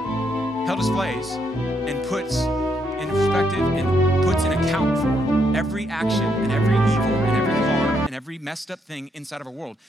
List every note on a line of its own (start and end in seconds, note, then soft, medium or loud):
0.04 0.67 A1 soft
0.04 0.67 A2 soft
0.04 0.28 C4 soft
0.04 0.29 E4 soft
0.04 0.27 A4 soft
0.04 0.53 C6 medium
0.28 0.53 C4 soft
0.28 0.53 E4 soft
0.28 0.52 A4 soft
0.53 0.77 C4 soft
0.53 0.78 E4 soft
0.53 0.77 A4 soft
0.53 0.80 A5 medium
0.78 1.43 A1 soft
0.78 1.43 A2 soft
0.78 1.02 C4 soft
0.78 1.03 F#4 soft
0.78 1.03 A4 soft
0.78 1.03 B5 medium
1.03 1.28 C4 soft
1.03 1.28 F#4 soft
1.03 1.27 A4 soft
1.03 1.09 A5 medium
1.29 1.54 C4 soft
1.29 1.54 F#4 soft
1.29 1.54 A4 soft
1.29 1.35 F#5 soft
1.55 2.20 B1 soft
1.55 2.20 B2 soft
1.55 1.79 B3 soft
1.55 1.79 E4 soft
1.55 1.78 G4 soft
1.55 2.80 B4 soft
1.80 2.04 B3 soft
1.80 2.05 E4 soft
1.80 2.04 G4 soft
2.05 2.30 B3 soft
2.05 2.31 E4 soft
2.05 2.31 G4 soft
2.31 2.96 B1 soft
2.31 2.96 B2 soft
2.31 2.39 B3 soft
2.31 2.79 D#4 medium
2.31 2.55 D#4 soft
2.31 2.56 F#4 soft
2.56 2.82 D#4 soft
2.56 2.81 D#4 soft
2.56 2.81 F#4 soft
2.82 3.07 D#4 soft
2.82 2.90 E4 soft
2.82 3.07 F#4 soft
2.82 3.08 F#4 medium
3.07 3.54 G1 soft
3.07 3.54 G2 soft
3.07 3.54 G3 soft
3.07 3.53 G4 medium
3.07 3.54 G4 medium
3.07 3.57 G4 medium
3.57 3.81 E1 soft
3.57 3.81 E2 medium
3.57 3.81 E3 medium
3.57 3.68 E4 medium
3.57 3.82 E4 soft
3.57 3.81 E4 medium
3.81 4.29 F#1 medium
3.81 4.29 F#2 soft
3.81 4.30 F#3 medium
3.81 4.30 F#4 medium
3.81 4.29 F#4 medium
4.30 4.54 D#2 soft
4.30 4.54 D#2 medium
4.30 4.54 D#3 medium
4.30 4.54 D#4 medium
4.30 4.55 D#4 soft
4.54 4.62 E1 soft
4.54 4.62 E2 medium
4.54 4.79 E3 soft
4.54 4.78 E4 medium
4.54 4.65 E4 medium
4.54 4.63 E4 medium
4.54 4.79 E4 medium
4.78 4.87 D2 medium
4.78 5.03 D3 medium
4.78 5.02 D4 medium
4.78 5.03 D4 soft
4.78 4.87 D4 medium
5.03 5.27 C2 medium
5.03 5.27 C3 soft
5.03 5.14 C4 medium
5.03 5.27 C4 medium
5.03 5.11 C4 soft
5.03 5.27 C4 soft
5.27 5.51 D2 soft
5.27 5.52 D3 soft
5.27 5.38 D4 medium
5.27 5.35 D4 medium
5.27 5.52 D4 soft
5.98 7.42 A1 medium
5.98 7.42 A2 soft
5.98 6.11 A3 soft
5.98 8.06 C4 medium
5.98 6.11 E4 soft
5.98 6.45 E4 medium
5.98 7.41 G4 medium
5.98 6.12 A4 soft
6.12 6.24 G3 soft
6.12 6.24 G4 soft
6.12 6.25 C5 soft
6.24 6.36 A3 soft
6.24 6.37 E4 soft
6.24 6.37 A4 soft
6.37 6.49 G3 soft
6.37 6.49 G4 soft
6.37 6.49 C5 soft
6.48 6.60 A3 soft
6.48 6.61 E4 soft
6.48 6.72 F#4 medium
6.48 6.61 A4 soft
6.61 6.73 G3 soft
6.61 6.74 G4 soft
6.61 6.74 C5 soft
6.73 6.85 A3 soft
6.73 6.85 E4 soft
6.73 6.97 G4 medium
6.73 6.86 A4 soft
6.85 6.97 G3 soft
6.85 6.97 G4 soft
6.85 6.98 C5 soft
6.97 7.09 A3 soft
6.97 7.21 E4 medium
6.97 7.09 E4 soft
6.97 7.10 A4 soft
7.09 7.21 G3 soft
7.09 7.22 G4 soft
7.09 7.23 C5 soft
7.21 7.34 A3 soft
7.21 7.34 E4 soft
7.21 7.46 F#4 medium
7.21 7.34 A4 soft
7.33 7.46 G3 soft
7.33 7.46 G4 soft
7.33 7.46 C5 soft
7.45 8.06 D2 medium
7.45 8.06 D3 medium
7.45 7.57 F#3 medium
7.45 7.58 D4 medium
7.45 7.93 E4 medium
7.45 8.06 A4 medium
7.45 7.58 D5 medium
7.58 7.70 A3 medium
7.58 7.71 C4 medium
7.58 7.70 C5 soft
7.70 7.82 F#3 soft
7.70 7.82 D4 medium
7.70 7.82 D5 medium
7.82 7.94 A3 medium
7.82 7.94 C4 soft
7.82 7.94 C5 soft
7.93 8.05 F#3 soft
7.93 8.06 D4 medium
7.93 8.05 D4 medium
7.93 8.05 D5 soft